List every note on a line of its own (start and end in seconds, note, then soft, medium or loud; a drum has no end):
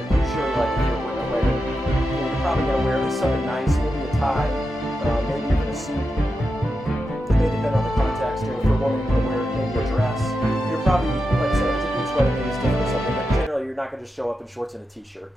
0.00 0.11 B3 medium
0.00 0.12 B3 medium
0.00 0.11 D4 medium
0.00 0.12 D4 medium
0.00 0.11 D5 medium
0.10 0.19 C2 medium
0.10 0.32 C3 medium
0.10 0.20 C3 medium
0.10 0.44 E3 medium
0.10 0.32 E3 medium
0.10 0.96 A3 medium
0.10 3.64 C4 medium
0.10 3.68 C4 medium
0.10 0.44 C4 medium
0.10 3.68 E4 medium
0.10 3.64 G4 medium
0.10 1.01 A4 loud
0.10 3.68 C5 medium
0.10 0.54 E5 medium
0.10 taiko medium
0.33 0.42 C3 medium
0.33 0.42 E3 medium
0.33 0.41 G3 soft
0.55 0.64 C2 medium
0.55 0.64 C3 medium
0.55 0.64 E3 medium
0.55 0.99 D5 medium
0.77 0.98 C3 medium
0.77 0.86 C3 medium
0.77 0.98 E3 medium
0.77 taiko medium
0.99 1.86 G3 medium
0.99 1.87 G4 medium
0.99 1.89 C5 medium
1.21 1.29 C3 soft
1.21 1.30 E3 medium
1.43 1.52 C2 medium
1.43 1.64 C3 medium
1.43 1.51 C3 medium
1.43 1.64 E3 medium
1.43 taiko medium
1.65 1.73 C3 soft
1.65 1.74 E3 medium
1.65 1.73 G3 medium
1.87 1.97 C2 medium
1.87 1.96 C3 medium
1.87 2.09 C3 medium
1.87 2.22 E3 medium
1.87 2.09 E3 medium
1.87 3.65 G3 medium
1.87 2.22 C4 medium
1.87 3.64 G4 medium
1.87 2.78 E5 medium
1.87 taiko medium
2.10 2.18 C3 soft
2.10 2.19 E3 soft
2.10 2.19 G3 soft
2.32 2.42 C2 soft
2.32 2.41 C3 soft
2.32 2.41 E3 soft
2.55 2.76 C3 medium
2.55 2.64 C3 medium
2.55 2.76 E3 medium
2.55 taiko medium
2.77 2.87 C2 soft
2.77 2.86 C3 soft
2.77 2.86 E3 soft
2.77 2.86 G3 soft
2.77 3.22 G5 medium
3.00 3.08 C3 soft
3.00 3.09 E3 medium
3.23 3.31 C2 medium
3.23 3.31 C3 medium
3.23 3.44 C3 medium
3.23 3.44 E3 medium
3.23 3.68 E5 medium
3.45 3.54 C3 soft
3.45 3.53 E3 medium
3.45 3.54 G3 soft
3.67 3.76 D2 medium
3.67 3.89 D3 medium
3.67 3.77 D3 medium
3.67 4.02 F3 soft
3.67 3.89 F3 medium
3.67 7.28 A3 medium
3.67 7.11 A3 soft
3.67 4.02 D4 soft
3.67 5.76 D4 medium
3.67 7.07 D4 medium
3.67 7.30 F4 medium
3.67 7.28 A4 medium
3.67 7.30 D5 medium
3.67 6.81 F5 medium
3.67 taiko medium
3.72 5.70 D3 medium
3.91 4.00 D3 soft
3.91 4.00 F3 soft
4.13 4.22 D2 soft
4.13 4.22 D3 soft
4.13 4.22 F3 soft
4.13 taiko mid soft
4.36 4.45 D3 medium
4.36 4.58 D3 medium
4.36 4.58 F3 medium
4.36 taiko medium
4.82 4.90 D3 soft
4.82 4.91 D3 soft
4.82 4.90 F3 soft
5.04 5.13 D2 medium
5.04 5.26 D3 soft
5.04 5.13 D3 medium
5.04 5.25 F3 medium
5.04 taiko medium
5.27 5.36 D3 soft
5.27 5.35 F3 soft
5.50 5.59 D2 medium
5.50 5.58 D3 medium
5.50 5.71 D3 soft
5.50 5.71 F3 medium
5.50 5.84 F3 soft
5.50 5.84 D4 soft
5.50 taiko medium
5.71 5.79 D3 soft
5.71 5.96 E3 soft
5.71 5.82 F3 soft
5.71 5.97 E4 medium
5.95 6.04 D2 soft
5.95 6.03 D3 soft
5.95 6.04 D3 soft
5.95 6.03 F3 soft
5.95 6.18 F3 soft
5.95 6.20 F4 medium
6.17 6.25 D3 medium
6.17 6.39 D3 soft
6.17 6.39 F3 soft
6.17 6.41 G3 soft
6.17 6.41 G4 medium
6.17 taiko medium
6.39 6.49 D2 soft
6.39 6.47 D3 soft
6.39 6.49 F3 soft
6.39 6.64 A3 medium
6.39 6.65 A4 medium
6.39 taiko mid medium
6.62 6.70 D3 soft
6.62 6.72 D3 soft
6.62 6.72 F3 soft
6.62 6.85 B3 soft
6.62 6.87 B4 medium
6.62 taiko mid soft
6.85 6.94 D2 medium
6.85 6.94 D3 medium
6.85 7.07 D3 soft
6.85 7.07 F3 medium
6.85 7.08 C4 soft
6.85 7.08 C5 medium
7.08 7.16 D3 soft
7.08 7.18 F3 soft
7.08 7.32 B3 medium
7.08 7.33 B4 medium
7.29 7.38 A1 medium
7.29 7.38 A2 medium
7.29 8.61 A2 medium
7.29 7.52 C3 medium
7.29 10.86 E3 medium
7.29 7.52 E3 medium
7.29 10.82 A3 medium
7.29 8.48 A3 medium
7.29 11.72 C4 medium
7.29 7.65 C4 medium
7.29 10.82 A4 medium
7.29 8.48 A4 medium
7.29 7.72 E5 medium
7.29 taiko medium
7.33 7.66 E3 medium
7.51 7.59 A2 soft
7.51 7.63 E3 soft
7.51 7.63 A3 soft
7.74 7.84 A1 soft
7.74 7.82 A2 soft
7.74 7.84 E3 soft
7.74 8.19 D5 medium
7.74 taiko mid medium
7.97 8.05 A2 medium
7.97 8.18 C3 medium
7.97 8.18 E3 medium
7.97 taiko medium
8.20 9.09 C5 medium
8.41 8.49 A2 soft
8.41 8.51 E3 soft
8.64 8.74 A1 medium
8.64 8.72 A2 medium
8.64 8.85 C3 medium
8.64 8.85 E3 medium
8.64 9.08 C4 medium
8.64 9.08 B4 medium
8.64 taiko medium
8.86 8.94 A2 soft
8.86 8.95 E3 soft
8.86 8.95 A3 soft
9.09 9.18 A1 medium
9.09 9.17 A2 medium
9.09 9.30 C3 medium
9.09 9.42 E3 medium
9.09 9.30 E3 medium
9.09 9.98 C4 medium
9.09 9.43 C4 medium
9.09 9.69 C5 medium
9.09 9.54 E5 medium
9.09 taiko medium
9.31 9.39 A2 soft
9.31 9.39 E3 medium
9.31 9.40 A3 soft
9.53 9.63 A1 soft
9.53 9.61 A2 soft
9.53 9.62 E3 soft
9.53 9.98 F5 medium
9.75 9.83 A2 medium
9.75 9.96 C3 medium
9.75 9.96 E3 medium
9.75 taiko medium
9.97 10.07 A1 soft
9.97 10.06 A2 soft
9.97 10.05 E3 medium
9.97 10.06 A3 soft
9.97 10.86 C4 medium
9.97 10.83 C5 medium
9.97 10.41 E5 medium
9.97 taiko mid medium
10.19 10.27 A2 soft
10.19 10.29 E3 medium
10.19 taiko mid soft
10.41 10.51 A1 medium
10.41 10.49 A2 medium
10.41 10.63 C3 medium
10.41 10.63 E3 medium
10.41 10.86 A5 medium
10.63 10.71 A2 soft
10.63 10.73 E3 medium
10.63 10.73 A3 medium
10.85 10.95 B1 medium
10.85 10.94 B2 medium
10.85 11.07 D3 medium
10.85 13.47 G3 medium
10.85 11.07 G3 medium
10.85 11.21 G3 medium
10.85 13.47 D4 medium
10.85 11.20 D4 medium
10.85 12.21 D4 medium
10.85 13.47 G4 medium
10.85 13.47 B4 medium
10.85 13.47 D5 medium
10.85 12.21 D5 loud
10.85 11.30 G5 medium
10.85 taiko loud
11.08 11.16 B2 medium
11.08 11.17 G3 soft
11.30 11.39 B1 medium
11.30 11.38 B2 medium
11.30 11.39 D3 soft
11.30 11.39 G3 medium
11.30 11.74 F5 medium
11.30 taiko mid medium
11.52 11.60 B2 medium
11.52 11.74 D3 medium
11.52 11.74 G3 medium
11.52 taiko medium
11.76 13.47 B3 medium
11.76 12.20 G5 medium
11.97 12.05 B2 medium
11.97 12.06 D3 medium
11.97 12.06 G3 medium
12.18 12.28 B1 medium
12.18 12.27 B2 medium
12.18 12.40 D3 medium
12.18 12.40 G3 medium
12.18 12.64 B3 medium
12.18 12.66 B4 medium
12.18 13.47 E5 medium
12.18 taiko medium
12.41 12.50 B2 medium
12.41 12.49 G3 medium
12.62 12.72 B1 medium
12.62 12.72 B2 medium
12.62 12.85 D3 medium
12.62 12.96 G3 medium
12.62 12.84 G3 medium
12.62 13.47 A3 medium
12.62 12.97 D4 medium
12.62 13.47 A4 loud
12.62 taiko medium
12.86 12.94 B2 medium
12.86 12.94 G3 medium
13.07 13.17 B1 medium
13.07 13.16 B2 medium
13.07 13.15 D3 medium
13.07 13.15 G3 medium
13.30 13.38 B2 medium
13.30 13.47 D3 medium
13.30 13.47 G3 medium
13.30 taiko medium